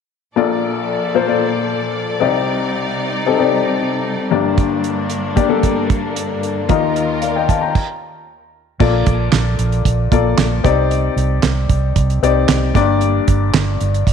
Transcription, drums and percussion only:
4.58 kick, closed hi-hat
4.84 closed hi-hat
5.10 closed hi-hat
5.37 kick, closed hi-hat
5.63 kick, closed hi-hat
5.90 kick, closed hi-hat
6.16 closed hi-hat
6.43 closed hi-hat
6.69 kick, closed hi-hat
6.96 closed hi-hat
7.22 closed hi-hat
7.49 kick, closed hi-hat
7.75 kick, crash
8.80 kick, crash
9.06 kick, closed hi-hat
9.32 snare, clap, closed hi-hat
9.59 closed hi-hat
9.72 closed hi-hat
9.85 kick, closed hi-hat
10.12 kick, closed hi-hat
10.38 snare, clap, closed hi-hat
10.65 kick, closed hi-hat
10.91 closed hi-hat
11.18 closed hi-hat
11.43 snare, clap, closed hi-hat
11.69 kick, closed hi-hat
11.96 kick, closed hi-hat
12.10 closed hi-hat
12.23 closed hi-hat
12.48 snare, clap, closed hi-hat
12.75 kick, snare, closed hi-hat
13.01 closed hi-hat
13.28 kick, closed hi-hat
13.54 snare, clap, closed hi-hat
13.81 closed hi-hat
13.94 closed hi-hat
14.07 kick, closed hi-hat

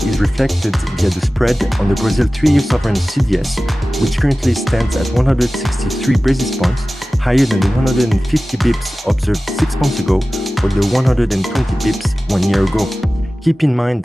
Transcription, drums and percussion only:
0.00 open hi-hat, cabasa
0.13 closed hi-hat, cabasa
0.25 kick, cross-stick, cabasa
0.38 closed hi-hat
0.49 open hi-hat, cabasa
0.62 closed hi-hat, cabasa
0.74 kick, clap, open hi-hat, cabasa
0.87 cross-stick, closed hi-hat
0.98 open hi-hat, cabasa
1.11 closed hi-hat, cabasa
1.23 kick, cabasa
1.36 kick
1.48 open hi-hat, cabasa
1.61 cross-stick, closed hi-hat, cabasa
1.72 kick, clap, cabasa
1.97 open hi-hat, cabasa
2.10 closed hi-hat, cabasa
2.21 kick, cabasa
2.35 closed hi-hat
2.46 open hi-hat, cabasa
2.59 closed hi-hat, cabasa
2.71 kick, cross-stick, clap, cabasa
2.84 closed hi-hat
2.95 open hi-hat, cabasa
3.08 cross-stick, closed hi-hat, cabasa
3.20 kick, cabasa
3.33 closed hi-hat
3.44 open hi-hat, cabasa
3.58 cross-stick, closed hi-hat, cabasa
3.69 kick, clap, cabasa
3.82 kick, closed hi-hat
3.94 open hi-hat, cabasa
4.07 closed hi-hat, cabasa
4.18 kick, cross-stick, cabasa
4.31 closed hi-hat
4.43 open hi-hat, cabasa
4.56 closed hi-hat, cabasa
4.67 kick, clap, open hi-hat, cabasa
4.80 cross-stick, closed hi-hat
4.92 open hi-hat, cabasa
5.05 closed hi-hat, cabasa
5.17 kick, cabasa
5.30 kick
5.41 open hi-hat, cabasa
5.54 cross-stick, closed hi-hat, cabasa
5.66 kick, clap, cabasa
5.90 open hi-hat, cabasa
6.03 closed hi-hat, cabasa
6.15 kick, cabasa
6.28 closed hi-hat
6.40 open hi-hat, cabasa
6.53 closed hi-hat, cabasa
6.64 kick, cross-stick, clap, cabasa
6.77 closed hi-hat
6.89 open hi-hat, cabasa
7.02 cross-stick, closed hi-hat, cabasa
7.13 kick, cabasa
7.38 open hi-hat, cabasa
7.51 cross-stick, closed hi-hat, cabasa
7.62 kick, clap, cabasa
7.75 kick
7.87 open hi-hat, cabasa
8.00 closed hi-hat, cabasa
8.12 kick, cross-stick, cabasa
8.25 closed hi-hat
8.36 open hi-hat, cabasa
8.49 closed hi-hat, cabasa
8.61 kick, clap, open hi-hat, cabasa
8.74 cross-stick, closed hi-hat
8.85 open hi-hat, cabasa
8.98 closed hi-hat, cabasa
9.10 kick, cabasa
9.23 kick
9.35 open hi-hat, cabasa
9.48 cross-stick, closed hi-hat, cabasa
9.59 kick, clap, cabasa
9.84 open hi-hat, cabasa
9.97 closed hi-hat, cabasa
10.08 kick, cabasa
10.21 closed hi-hat
10.33 open hi-hat, cabasa
10.46 closed hi-hat, cabasa
10.57 kick, cross-stick, clap, cabasa
10.71 closed hi-hat
10.82 open hi-hat, cabasa
10.95 cross-stick, closed hi-hat, cabasa
11.07 kick, cabasa
11.31 open hi-hat, cabasa
11.44 cross-stick, closed hi-hat, cabasa
11.56 kick, clap, cabasa
11.69 kick, closed hi-hat
11.80 open hi-hat, cabasa
11.93 closed hi-hat, cabasa
12.05 kick, cross-stick, cabasa
12.18 closed hi-hat
12.30 open hi-hat, cabasa
12.43 closed hi-hat, cabasa
12.54 kick, clap, open hi-hat, cabasa
12.67 cross-stick, closed hi-hat
12.79 open hi-hat, cabasa
12.92 closed hi-hat, cabasa
13.03 kick

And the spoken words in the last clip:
is reflected via the spread on the Brazil three-year sovereign CDS, which currently stands at 163 basis points, higher than the 150 bips observed six months ago or the 120 bips one year ago. Keep in mind